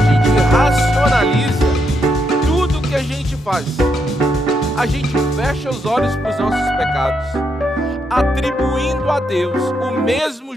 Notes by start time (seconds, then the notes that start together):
Already playing: A1
0.07 F#5
0.11 high conga
0.15 F#5
0.21 D4 F#5, closed hi-hat, low conga
0.25 A1 F#4 A4 F#5
0.36 F#5, cross-stick, closed hi-hat, high conga
0.43 F#5
0.50 D4 F#4 C5 F#5, kick, closed hi-hat, high conga
0.58 F#5
0.66 F#5
0.73 F#5
0.78 F#5, cross-stick, closed hi-hat
0.89 F#5
0.93 F#5, closed hi-hat
1.04 F#5, kick, snare, low conga
1.11 F#5
1.21 D4 F#4 A4
1.33 mid tom, low conga
1.48 floor tom
1.61 D2 D4 F#4 A4, kick, crash
1.75 cross-stick
1.88 D2, closed hi-hat, low conga
2.02 D4 F#4 A4, closed hi-hat, high conga
2.15 kick, closed hi-hat
2.29 D4 F#4 A4, cross-stick
2.42 D2, closed hi-hat, high conga, low conga
2.57 closed hi-hat
2.70 kick, closed hi-hat
2.84 cross-stick, high conga
2.97 closed hi-hat
3.12 closed hi-hat
3.25 kick, closed hi-hat
3.52 closed hi-hat, low conga
3.66 closed hi-hat, high conga
3.79 D2 D4 F#4 B4, kick, closed hi-hat
3.94 cross-stick
4.07 D2, closed hi-hat, low conga
4.20 D4 F#4 A4, closed hi-hat, high conga
4.34 kick, closed hi-hat
4.46 D4 F#4 A4, cross-stick
4.62 D2, closed hi-hat, high conga, low conga
4.77 closed hi-hat
4.89 kick, closed hi-hat
5.03 cross-stick, high conga
5.14 D4 F#4 A4, closed hi-hat
5.32 closed hi-hat
5.44 kick, closed hi-hat
5.70 closed hi-hat, low conga
5.84 closed hi-hat, high conga
5.97 G1 B3 D4 G4 D5
6.25 E5
6.39 G1 B3 D4 G4
6.52 F#5
6.60 F#5
6.67 F#5
6.75 F#5
6.80 D2 F#5
6.89 F#5
7.05 E5
7.34 B3 D4 G4
7.61 D5
7.76 B3 D4 E4
7.90 B1
8.16 C2 C4 D4 G4 D5
8.44 C5
8.53 C5
8.58 C2 C4 D4 G4 C5
8.68 C5
8.76 C5
8.83 C5
8.92 C5
8.98 G2 C5
9.05 C5
9.14 C5
9.22 C5
9.29 C5
9.36 C5
9.44 C5
9.51 C4 D4 C5
9.56 F#4 C5
9.67 C5
9.75 C5
9.82 C5
9.90 C5
9.96 C4 D4 E4
10.10 E2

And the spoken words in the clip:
gente racionaliza tudo que a gente faz. A gente fecha os olhos para os nossos pecados, atribuindo a Deus o mesmo